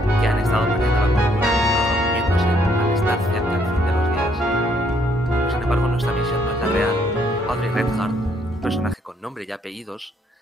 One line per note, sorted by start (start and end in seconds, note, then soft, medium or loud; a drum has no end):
0.00 0.39 G#1 medium
0.00 1.51 D#3 medium
0.00 5.97 G#3 medium
0.00 0.25 B3 medium
0.00 2.98 C#4 medium
0.00 0.25 D#4 medium
0.00 0.26 F#4 medium
0.00 1.51 F#4 medium
0.07 0.28 D#4 medium
0.07 0.27 G#4 medium
0.07 0.28 B4 medium
0.07 0.28 F#5 loud
0.27 0.41 F#3 medium
0.27 0.41 B3 medium
0.27 0.41 D#4 medium
0.31 0.43 B3 medium
0.31 0.42 F#4 medium
0.31 0.43 G#4 medium
0.31 0.43 D#5 medium
0.40 0.77 A#1 loud
0.40 0.66 C#4 medium
0.40 0.63 F4 medium
0.40 0.66 F#4 medium
0.40 0.65 A#4 medium
0.40 0.66 F5 loud
0.64 0.72 C#4 medium
0.64 0.70 F4 medium
0.64 0.72 F#4 medium
0.64 0.72 A#4 medium
0.64 0.73 F5 medium
0.77 1.14 B1 medium
0.77 1.13 B3 loud
0.77 1.13 D#4 medium
0.77 1.14 D#4 medium
0.77 1.13 F#4 medium
0.77 1.14 G#4 medium
0.77 1.14 B4 medium
0.77 1.14 F#5 loud
1.15 1.51 G#1 medium
1.15 1.26 B2 medium
1.15 1.26 D#3 medium
1.15 1.26 G#3 medium
1.15 1.28 F#4 medium
1.15 1.28 B4 medium
1.15 1.28 D#5 medium
1.15 1.28 G#5 loud
1.40 2.24 B2 medium
1.40 2.24 F3 medium
1.40 2.24 A#3 loud
1.40 2.24 G#4 loud
1.40 2.24 C#5 loud
1.40 2.24 F5 loud
1.40 2.24 A#5 loud
1.52 1.88 C#2 medium
1.52 3.01 C#3 medium
1.52 3.01 F4 medium
1.89 2.26 D#2 loud
2.27 2.64 F2 loud
2.27 2.52 D#4 medium
2.27 2.51 F#4 medium
2.27 2.52 G#4 medium
2.27 2.53 B4 medium
2.27 2.53 F#5 loud
2.50 2.65 B2 medium
2.50 2.64 F3 medium
2.50 2.63 G#3 medium
2.50 2.66 F4 medium
2.50 2.66 B4 medium
2.50 2.66 G#5 loud
2.55 2.66 C#5 medium
2.64 3.01 G#2 loud
2.64 2.95 G#3 medium
2.64 2.95 B3 medium
2.64 2.97 C#4 medium
2.64 2.95 F4 medium
2.64 2.97 G#4 medium
2.64 2.97 B4 medium
2.64 2.96 F5 loud
3.02 3.38 F#2 medium
3.02 5.24 C#3 medium
3.02 3.13 A#3 medium
3.02 5.24 A#3 medium
3.02 3.13 C#4 medium
3.02 3.15 C#4 medium
3.02 3.12 F#4 medium
3.02 5.24 G#4 loud
3.02 3.15 G#4 medium
3.02 3.15 A#4 medium
3.02 3.15 F#5 loud
3.26 3.40 B3 medium
3.26 3.38 D#4 medium
3.26 3.40 F4 medium
3.26 3.40 G#4 medium
3.26 3.40 D#5 medium
3.39 3.75 F2 loud
3.39 3.57 A#3 medium
3.39 3.57 C#4 medium
3.39 3.58 C#4 medium
3.39 3.57 F4 medium
3.39 3.58 G#4 medium
3.39 3.58 A#4 medium
3.39 3.58 F5 loud
3.59 3.64 E5 medium
3.63 3.76 A#3 medium
3.63 3.76 C#4 medium
3.63 3.78 C#4 medium
3.63 3.77 F4 medium
3.63 3.77 G#4 medium
3.63 3.77 A#4 medium
3.63 3.78 F5 medium
3.76 4.12 D#2 loud
3.76 4.14 A#3 medium
3.76 4.14 C#4 medium
3.76 4.15 C#4 medium
3.76 4.14 F#4 medium
3.76 4.15 G#4 medium
3.76 4.15 A#4 medium
3.76 4.15 F#5 loud
4.14 4.50 C#2 loud
4.14 4.26 C#3 medium
4.14 4.25 F3 medium
4.14 4.26 G#3 medium
4.14 4.26 F4 medium
4.14 4.27 A#4 medium
4.14 4.27 C#5 medium
4.14 4.26 G#5 loud
4.38 4.99 A#3 medium
4.38 4.99 C#4 medium
4.38 4.99 F4 medium
4.38 5.00 G#4 medium
4.38 4.99 A#4 medium
4.38 4.99 F5 loud
4.51 4.87 A#1 medium
4.89 5.25 B1 medium
5.25 5.62 C#2 medium
5.25 6.00 C#3 medium
5.25 5.49 G#3 medium
5.25 6.00 B3 medium
5.25 5.49 B3 medium
5.25 6.00 F4 medium
5.25 5.49 F4 medium
5.30 5.50 C#4 medium
5.30 5.50 G#4 medium
5.30 5.50 B4 medium
5.30 5.50 F5 medium
5.52 5.58 D#4 medium
5.52 5.57 F#4 medium
5.52 5.58 G#4 medium
5.52 5.58 B4 medium
5.52 5.58 F#5 medium
5.63 5.99 B1 medium
5.63 5.92 G#3 medium
5.63 5.93 B3 medium
5.63 5.93 C#4 medium
5.63 5.93 F4 medium
5.63 5.93 G#4 medium
5.63 5.93 B4 medium
5.63 5.93 F5 medium
6.00 6.37 A#1 medium
6.00 6.59 F3 medium
6.00 6.59 A#3 medium
6.00 6.59 C#4 medium
6.00 6.59 G#4 medium
6.38 6.75 C#2 medium
6.62 6.74 F#3 medium
6.62 6.74 G#3 medium
6.62 7.11 G#3 medium
6.62 6.75 A#3 medium
6.62 6.74 C#4 medium
6.62 7.11 C#4 medium
6.62 6.75 F4 medium
6.62 7.11 F4 loud
6.62 7.11 A#4 loud
6.76 7.12 G#2 medium
7.12 7.35 A#2 medium
7.12 7.38 F3 medium
7.12 7.38 A#3 medium
7.12 7.37 C#4 medium
7.12 7.38 G#4 medium
7.36 8.13 F#3 medium
7.36 8.13 C#4 medium
7.36 8.13 D4 medium
7.36 8.13 A4 medium
7.36 muted upright bass stroke soft
7.50 7.86 B2 medium
7.74 7.87 D3 medium
7.74 7.87 A3 medium
7.74 7.87 B3 medium
7.74 7.87 C#4 medium
7.74 7.87 F#4 medium
7.87 8.24 A2 medium
8.24 8.61 E2 medium
8.62 8.94 F#2 medium
8.62 8.84 D3 medium
8.62 8.85 G#3 medium
8.62 8.84 B3 medium
8.62 8.85 C#4 medium
8.62 8.85 F#4 medium